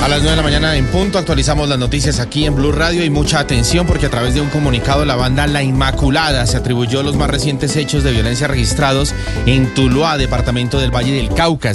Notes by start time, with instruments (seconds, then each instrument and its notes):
Already playing: synth keys C4 E4 G4 B4, muted trumpet C5
0.10 clean electric guitar D4
0.19 fingered electric bass A1, muted trumpet A4, muted clean electric guitar stroke, kick, open hi-hat
0.37 fingered electric bass G1, clean electric guitar E4, closed hi-hat
0.46 fingered electric bass A1, clean electric guitar A3, synth keys C4 E4 G4 B4, kick, closed hi-hat
0.75 fingered electric bass G1, clean electric guitar G3, snare, closed hi-hat
0.93 muted clean electric guitar stroke, kick, closed hi-hat
1.02 clean electric guitar A3, snare, clap, closed hi-hat
1.30 fingered electric bass A1, muted clean electric guitar stroke, kick, open hi-hat
1.49 clean electric guitar E4, closed hi-hat
1.58 clean electric guitar D4, closed hi-hat
1.77 muted fingered electric bass stroke
1.86 fingered electric bass A1, muted clean electric guitar stroke, closed hi-hat
2.04 clean electric guitar C4, kick, closed hi-hat
2.13 clean electric guitar A3, snare, clap, closed hi-hat
2.40 fingered electric bass E1, synth keys D4 F#4 G4 B4, muted clean electric guitar stroke, open hi-hat
2.49 synth keys G#4
2.60 clean electric guitar G#3, closed hi-hat
2.69 analog synth pad E3 D4 F#4 G#4, clean electric guitar G#3, kick, closed hi-hat
2.97 clean electric guitar G3, snare, closed hi-hat
3.15 fingered electric bass G1, muted clean electric guitar stroke, kick, closed hi-hat
3.25 clean electric guitar G#3, muted trumpet B4, snare, clap, closed hi-hat
3.43 muted clean electric guitar stroke, muted fingered electric bass stroke
3.53 fingered electric bass G#1, kick, open hi-hat
3.71 clean electric guitar E4, kick, closed hi-hat
3.80 clean electric guitar D4, muted trumpet E5, closed hi-hat
3.99 fingered electric bass G1, muted clean electric guitar stroke
4.08 muted trumpet D5, closed hi-hat
4.26 fingered electric bass G#1, clean electric guitar B3, kick, closed hi-hat
4.36 muted trumpet C5, snare, clap, closed hi-hat
4.54 clean electric guitar D4
4.63 fingered electric bass G#1, synth keys D4 F#4 G#4 B4, muted trumpet B4, muted clean electric guitar stroke, kick, open hi-hat
4.82 fingered electric bass F#1, clean electric guitar E4, closed hi-hat
4.91 fingered electric bass E1, clean electric guitar G#3, kick, closed hi-hat
5.19 fingered electric bass E1, clean electric guitar G3, snare, closed hi-hat
5.37 muted clean electric guitar stroke, kick, closed hi-hat
5.47 clean electric guitar G#3, snare, clap, closed hi-hat
5.75 fingered electric bass E1, muted clean electric guitar stroke, kick, open hi-hat
5.93 clean electric guitar E4, kick, closed hi-hat
6.03 clean electric guitar D4, closed hi-hat
6.22 muted fingered electric bass stroke
6.31 fingered electric bass G1, synth keys E5, muted clean electric guitar stroke, closed hi-hat
6.49 clean electric guitar B3, kick, closed hi-hat
6.58 clean electric guitar G#3, synth keys F#5, closed hi-hat, high tom
6.77 mid tom
6.86 synth keys G#5, muted clean electric guitar stroke, mid tom, open hi-hat
7.05 clean electric guitar G#3, closed hi-hat, floor tom
7.13 fingered electric bass A1, clean electric guitar A3, synth keys C4 E4 G4 A#4, kick, closed hi-hat, crash, tambourine
7.22 synth keys B4
7.32 closed hi-hat
7.42 clean electric guitar G3, closed hi-hat, tambourine
7.60 muted clean electric guitar stroke, muted fingered electric bass stroke, closed hi-hat
7.69 clean electric guitar A3, muted trumpet E5, snare, clap, closed hi-hat, tambourine
7.87 muted clean electric guitar stroke, closed hi-hat
7.97 fingered electric bass C2, muted trumpet D5, kick, open hi-hat
8.15 clean electric guitar E4, kick, closed hi-hat
8.25 clean electric guitar D4, muted trumpet C5, closed hi-hat, tambourine
8.43 muted clean electric guitar stroke, closed hi-hat
8.52 fingered electric bass A1, muted trumpet A4, kick, closed hi-hat, tambourine
8.71 clean electric guitar C4, kick, closed hi-hat
8.80 snare, clap, closed hi-hat, tambourine
8.98 fingered electric bass G1, clean electric guitar D4, kick, closed hi-hat
9.08 fingered electric bass F#1, muted trumpet B4, muted clean electric guitar stroke, open hi-hat, tambourine
9.26 fingered electric bass G1, clean electric guitar E4, closed hi-hat
9.35 fingered electric bass A1, clean electric guitar A3, synth keys C4 E4 G4 C5, kick, closed hi-hat, tambourine
9.54 closed hi-hat
9.63 clean electric guitar G3, muted trumpet C5, closed hi-hat, tambourine
9.82 muted clean electric guitar stroke, muted fingered electric bass stroke, kick, closed hi-hat
9.91 clean electric guitar A3, muted trumpet C5, snare, clap, closed hi-hat, tambourine
10.10 closed hi-hat
10.19 fingered electric bass G1, muted clean electric guitar stroke, open hi-hat
10.37 clean electric guitar E4, kick, closed hi-hat
10.47 clean electric guitar D4, closed hi-hat, tambourine
10.65 closed hi-hat
10.75 fingered electric bass A1, synth keys A5, muted clean electric guitar stroke, kick, closed hi-hat, tambourine
10.93 clean electric guitar C4, closed hi-hat
11.02 clean electric guitar A3, synth keys D5, snare, clap, closed hi-hat, tambourine
11.21 fingered electric bass A1, closed hi-hat
11.30 fingered electric bass E1, synth keys D4 F#4 G#4 B4, muted clean electric guitar stroke, kick, open hi-hat, tambourine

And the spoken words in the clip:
A las 9 de la mañana en punto actualizamos las noticias aquí en Blue Radio y mucha atención porque a través de un comunicado la banda La Inmaculada se atribuyó los más recientes hechos de violencia registrados en Tuluá, departamento del Valle del Cauca.